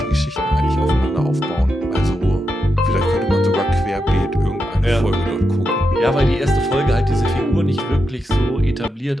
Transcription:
Already playing: tine electric piano A#3 D4 F4 A4
0.00 clean electric guitar D5
0.11 fingered electric bass D2
0.36 clean electric guitar F#3 C4 D4 A4, muted fingered electric bass stroke
0.51 fingered electric bass D2
0.62 tine electric piano C4 E4 F#4 A4
0.76 tine electric piano C4 E4 F#4 C5
0.89 fingered electric bass C2, clean electric guitar F#3 C4 D4 A4
1.02 tine electric piano C4 E4 F#4 A4
1.17 fingered electric bass D3
1.42 clean electric guitar F#3 C4 D4 A4
1.58 fingered electric bass C2
1.68 tine electric piano C4 E4 F#4 C5
1.81 tine electric piano C4 E4 F#4 A4, muted fingered electric bass stroke
1.95 fingered electric bass G#1, clean electric guitar F#3 C4 D4 A4
2.21 fingered electric bass G1, tine electric piano A#3 D4 F4 A4
2.48 clean electric guitar F3 A#3 D4 A4, muted fingered electric bass stroke
2.63 fingered electric bass G1
2.78 clean electric guitar C5
2.88 tine electric piano A#3 D4 F4 A4
3.01 fingered electric bass F1, clean electric guitar F3 A#3 D4 A4 A#4
3.15 tine electric piano A#3 D4 F4 C5, clean electric guitar G4
3.29 fingered electric bass G2, clean electric guitar A#4
3.54 clean electric guitar F3 A#3 D4 G4 A4
3.68 fingered electric bass F1
3.95 muted fingered electric bass stroke
4.07 fingered electric bass G1, clean electric guitar F3 A#3 D4 A4, tine electric piano A#3 D4 F4 A4
4.35 fingered electric bass G1
4.60 clean electric guitar F3 A#3 D4 A4, muted fingered electric bass stroke
4.75 fingered electric bass G1
4.86 tine electric piano A#3 D4 F4 A4
4.99 tine electric piano A#3 D4 F4 G4
5.13 fingered electric bass F1, clean electric guitar F3 A#3 D4 A4
5.25 tine electric piano A#3 D4 F4 A4
5.41 fingered electric bass G2
5.66 clean electric guitar F3 A#3 D4 A4 C5
5.80 fingered electric bass F1
5.91 tine electric piano A#3 D4 F4 G4
5.96 clean electric guitar A#4
6.05 tine electric piano A#3 D4 F4 C5, muted fingered electric bass stroke
6.09 clean electric guitar G4
6.19 fingered electric bass G1, clean electric guitar F3 A#3 D4 F4 A4
6.44 fingered electric bass G1, tine electric piano A#3 D4 F4 A4, clean electric guitar G4
6.72 clean electric guitar F3 A#3 D4 A4, muted fingered electric bass stroke
6.86 fingered electric bass G1
7.10 tine electric piano A#3 D4 F4 A4
7.25 fingered electric bass F1, clean electric guitar F3 A#3 D4 A4
7.37 tine electric piano A#3 D4 F4 G4
7.52 fingered electric bass G2
7.78 clean electric guitar F3 A#3 D4 A4
7.92 fingered electric bass F1
8.19 muted fingered electric bass stroke
8.29 fingered electric bass G1, clean electric guitar F3 A#3 D4 A4, tine electric piano A#3 D4 F4 A4
8.58 fingered electric bass G1
8.84 clean electric guitar D4 A4, muted fingered electric bass stroke

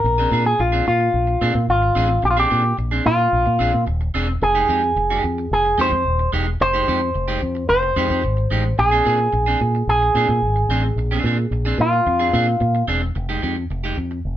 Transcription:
Already playing: clean electric guitar A#4
0.04 fingered electric bass A#1, muted clean electric guitar stroke
0.18 clean electric guitar C4 D4 G#4
0.31 fingered electric bass A#2, clean electric guitar C4 D4 G#4
0.46 clean electric guitar G#4, muted clean electric guitar stroke
0.59 fingered electric bass A#1, clean electric guitar F4, muted clean electric guitar stroke
0.72 clean electric guitar C4 D4 G#4
0.87 fingered electric bass A#2, clean electric guitar F4, muted clean electric guitar stroke
1.00 muted clean electric guitar stroke
1.14 fingered electric bass A#1
1.27 muted clean electric guitar stroke
1.41 fingered electric bass A#2, clean electric guitar C4 D4 G#4
1.54 fingered electric bass A#2, muted clean electric guitar stroke
1.68 fingered electric bass G#1, clean electric guitar F4
1.82 muted clean electric guitar stroke
1.95 fingered electric bass A1, clean electric guitar C4 D4 G#4
2.09 muted clean electric guitar stroke
2.23 fingered electric bass A#1, clean electric guitar G4, muted clean electric guitar stroke
2.31 clean electric guitar F4
2.37 clean electric guitar C4 D4 G4 G#4
2.49 fingered electric bass A#2, clean electric guitar C4 D4 G#4
2.64 muted clean electric guitar stroke
2.78 fingered electric bass A#1, muted clean electric guitar stroke
2.91 clean electric guitar C4 D4 G#4
3.05 fingered electric bass A#2, clean electric guitar F4, muted clean electric guitar stroke
3.18 muted clean electric guitar stroke
3.33 fingered electric bass A#1
3.46 fingered electric bass A#2, muted clean electric guitar stroke
3.59 fingered electric bass A#1, clean electric guitar C4 D4 G#4
3.73 fingered electric bass A#2, muted clean electric guitar stroke
3.87 fingered electric bass D#1, muted clean electric guitar stroke
4.01 muted clean electric guitar stroke
4.14 fingered electric bass E1, clean electric guitar C4 D4 G#4
4.28 muted clean electric guitar stroke
4.42 fingered electric bass F1, clean electric guitar G#4, muted clean electric guitar stroke
4.55 clean electric guitar G#3 D#4 G4
4.69 fingered electric bass F2, clean electric guitar G#3 D#4 G4
4.83 muted clean electric guitar stroke
4.96 fingered electric bass F1, muted clean electric guitar stroke
5.10 clean electric guitar G#3 D#4 G4
5.24 fingered electric bass F2, muted clean electric guitar stroke
5.38 muted clean electric guitar stroke
5.51 fingered electric bass F1, clean electric guitar G#4
5.65 muted clean electric guitar stroke
5.78 fingered electric bass F2, clean electric guitar G#3 D#4 G4 C5
5.92 fingered electric bass F2, muted clean electric guitar stroke
6.05 fingered electric bass D#1
6.19 muted clean electric guitar stroke
6.33 fingered electric bass E1, clean electric guitar G#3 D#4 G4
6.47 muted clean electric guitar stroke
6.60 fingered electric bass F1, clean electric guitar C5, muted clean electric guitar stroke
6.73 clean electric guitar G#3 D#4 G4
6.87 fingered electric bass F2, clean electric guitar G#3 D#4 G4
7.01 muted clean electric guitar stroke
7.15 fingered electric bass F1, muted clean electric guitar stroke
7.28 clean electric guitar G#3 D#4 G4
7.42 fingered electric bass F2, muted clean electric guitar stroke
7.55 muted clean electric guitar stroke
7.69 fingered electric bass F1, clean electric guitar C5, muted clean electric guitar stroke
7.83 muted clean electric guitar stroke
7.96 fingered electric bass F2, clean electric guitar G#3 D#4 G4
8.10 fingered electric bass F2, clean electric guitar G#3 D#4 G4
8.24 fingered electric bass G#1, muted clean electric guitar stroke
8.37 muted clean electric guitar stroke
8.51 fingered electric bass A1, clean electric guitar G#3 D#4 G4
8.65 muted clean electric guitar stroke
8.78 fingered electric bass A#1, clean electric guitar G#4, muted clean electric guitar stroke
8.91 clean electric guitar C4 D4 G#4
9.05 fingered electric bass A#2, clean electric guitar C4 D4 G#4
9.20 muted clean electric guitar stroke
9.33 fingered electric bass A#1, muted clean electric guitar stroke
9.46 clean electric guitar C4 D4 G#4
9.61 fingered electric bass A#2, muted clean electric guitar stroke
9.75 muted clean electric guitar stroke
9.87 fingered electric bass A#1, clean electric guitar G#4
10.02 muted clean electric guitar stroke
10.15 fingered electric bass A#2, clean electric guitar C4 D4 G#4
10.29 fingered electric bass A#2, muted clean electric guitar stroke
10.42 fingered electric bass G#1
10.56 muted clean electric guitar stroke
10.69 fingered electric bass A1, clean electric guitar C4 D4 G#4
10.84 muted clean electric guitar stroke
10.96 fingered electric bass A#1, muted clean electric guitar stroke
11.11 clean electric guitar C4 D4 G#4
11.24 fingered electric bass A#2, clean electric guitar C4 D4 G#4
11.51 fingered electric bass A#1, muted clean electric guitar stroke
11.65 clean electric guitar C4 D4 G#4
11.78 fingered electric bass A#2, clean electric guitar F4, muted clean electric guitar stroke
11.93 muted clean electric guitar stroke
12.06 fingered electric bass F2, muted clean electric guitar stroke
12.19 clean electric guitar C4 D4 G#4
12.33 fingered electric bass A#2, clean electric guitar C4 D4 G#4
12.47 muted clean electric guitar stroke
12.60 fingered electric bass A#2, muted clean electric guitar stroke
12.75 muted clean electric guitar stroke
12.88 fingered electric bass E1, clean electric guitar C4 D4 G#4
13.02 muted clean electric guitar stroke
13.15 fingered electric bass F1, muted clean electric guitar stroke
13.29 clean electric guitar G#3 D#4 G4
13.42 fingered electric bass F2, clean electric guitar G#3 D#4 G4
13.56 muted clean electric guitar stroke
13.70 fingered electric bass F1, muted clean electric guitar stroke
13.84 clean electric guitar G#3 D#4 G4
13.97 fingered electric bass F2, muted clean electric guitar stroke
14.11 muted clean electric guitar stroke
14.25 fingered electric bass F1

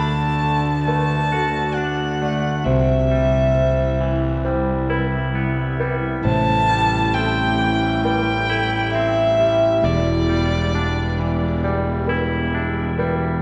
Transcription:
Already playing: fingered electric bass D2, clean electric guitar D3 A3 D4, ambient pad D3 A3 F#4 D5, violin A5
0.00 felt piano A4
0.44 clean electric guitar D3
0.84 clean electric guitar A3, felt piano B4, violin A5
1.32 clean electric guitar F#4, felt piano A4
1.74 clean electric guitar D4, violin F#5
2.22 clean electric guitar A3, felt piano D5
2.64 fingered electric bass C2, ambient pad C3 G3 E4, clean electric guitar C3, felt piano C5, violin E5
3.11 clean electric guitar G3
3.55 felt piano C5
4.01 clean electric guitar E3
4.45 clean electric guitar G3, felt piano C5, ambient pad E5
4.90 clean electric guitar E4, felt piano B4
5.35 clean electric guitar B3
5.80 clean electric guitar G3, felt piano B4
6.24 fingered electric bass A1, clean electric guitar A2, ambient pad A3 G4, felt piano C5, violin A5
6.70 clean electric guitar G3
7.14 clean electric guitar C4, felt piano A4, violin G5
7.59 clean electric guitar E3
8.04 clean electric guitar G3, felt piano B4, violin G5
8.50 clean electric guitar E4, felt piano A4
8.93 clean electric guitar C4, violin E5
9.39 clean electric guitar G3, felt piano E5
9.84 fingered electric bass E1, clean electric guitar E2, ambient pad E3 B3 D5, felt piano D5, violin D5
10.29 clean electric guitar G3
10.73 clean electric guitar D4, felt piano D5
11.19 clean electric guitar E3
11.63 clean electric guitar G3, felt piano D5, ambient pad E5
12.07 clean electric guitar E4, felt piano B4
12.55 clean electric guitar D4
12.98 clean electric guitar G3, felt piano B4

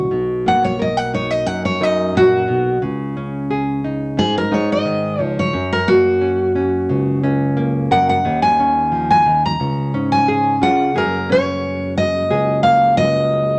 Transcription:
Already playing: nylon-string guitar D#4 F#4
0.11 tine electric piano B1, nylon-string guitar B2
0.46 nylon-string guitar A#3, steel-string acoustic guitar F#5
0.64 steel-string acoustic guitar C#5
0.79 nylon-string guitar A#4, steel-string acoustic guitar D#5
0.97 steel-string acoustic guitar F#5
1.14 nylon-string guitar D#4, steel-string acoustic guitar C#5
1.31 steel-string acoustic guitar D#5
1.46 tine electric piano F#2, nylon-string guitar F#2, steel-string acoustic guitar F#5
1.65 steel-string acoustic guitar C#5
1.81 tine electric piano F#2, nylon-string guitar D#4, steel-string acoustic guitar D#5
2.15 nylon-string guitar A#2, steel-string acoustic guitar F#4
2.48 tine electric piano B1, nylon-string guitar B2
2.82 tine electric piano C#2, nylon-string guitar C#3
3.17 nylon-string guitar C#4
3.51 nylon-string guitar G#4
3.84 nylon-string guitar D#4
4.17 nylon-string guitar G#2, tine electric piano G#2, steel-string acoustic guitar G#4
4.38 steel-string acoustic guitar A#4
4.52 tine electric piano G#2, nylon-string guitar D#4, steel-string acoustic guitar C#5
4.72 steel-string acoustic guitar D#5
4.85 nylon-string guitar D#3
5.19 tine electric piano C#2, nylon-string guitar F3, steel-string acoustic guitar C#5
5.39 steel-string acoustic guitar C#5
5.53 nylon-string guitar F#2, tine electric piano F#2
5.73 steel-string acoustic guitar A#4
5.88 nylon-string guitar A#3, steel-string acoustic guitar F#4
6.21 nylon-string guitar C#4
6.55 nylon-string guitar C#4
6.89 tine electric piano C#2, nylon-string guitar C#3
7.24 tine electric piano C#2, nylon-string guitar C#4
7.57 nylon-string guitar A#3
7.91 tine electric piano F#2, nylon-string guitar A#4, steel-string acoustic guitar F#5
8.09 steel-string acoustic guitar F#5
8.25 tine electric piano D#2, nylon-string guitar D#3
8.42 steel-string acoustic guitar G#5
8.60 nylon-string guitar C#4
8.92 nylon-string guitar F3
9.11 steel-string acoustic guitar G#5
9.26 nylon-string guitar D#3
9.46 steel-string acoustic guitar A#5
9.60 tine electric piano C#2, nylon-string guitar C#3
9.94 tine electric piano G#2, nylon-string guitar C#4
10.12 steel-string acoustic guitar G#5
10.28 nylon-string guitar G#4
10.62 tine electric piano C#3, nylon-string guitar F4, steel-string acoustic guitar F#5
10.95 nylon-string guitar F#2 G#4, tine electric piano F#2, tonewheel organ C#3 G#3 A#3 F#4, steel-string acoustic guitar A#4
11.30 nylon-string guitar C#4, steel-string acoustic guitar C#5
11.98 steel-string acoustic guitar D#5
12.30 tine electric piano C#2, nylon-string guitar G#4
12.63 nylon-string guitar A#3, steel-string acoustic guitar F5
12.97 tine electric piano C#2, steel-string acoustic guitar D#5

